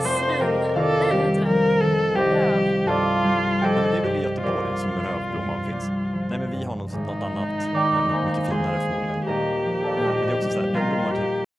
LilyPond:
<<
  \new Staff \with { instrumentName = "Harp" } { \time 3/4 \key c \dorian \tempo 4 = 80 << { a''8 g''8 f''2 | g''4 a''4 g''4 | d''2. | r4 d'''8 c'''8 c'''4 |
bes''8. a''16 g''4 bes''4 | } \\ { <f' g' a' bes' d'' ees'' f''>8 <g' c'' ees''>8 <f' bes' d''>2 | <g' c'' ees''>4 <a' d'' f''>4 <g' c'' ees''>4 | <g' bes'>2.~ | <g' bes'>4 <d'' g'' bes''>8 <c'' f'' aes''>8 <c'' f'' aes''>4 |
<bes' ees'' g''>8. <a' d'' f''>16 <g' c'' ees''>4 <bes' ees'' g''>4 | } >> }
  \new Staff \with { instrumentName = "Harp" } { \clef bass \time 3/4 \key c \dorian <f,, f, f>8 f8 ees8 g8 f8 ees8 | c,8 f8 g,8 g8 f8 g,8 | c,8 f8 g,8 g8 f8 g,8 | <aes,, aes,>8 aes8 ees8 bes8 aes8 ees8 |
<ees,, ees,>8 f8 bes,8 g8 f8 bes,8 | }
  \new Staff \with { instrumentName = "Viola" } { \time 3/4 \key c \dorian c''8 bes'8 a'8 g'8 bes'8 a'8 | g'4 f'4 a'8 g'8 | f'2~ f'8 r8 | ees'2 aes'4 |
g'2 f'8 g'8 | }
>>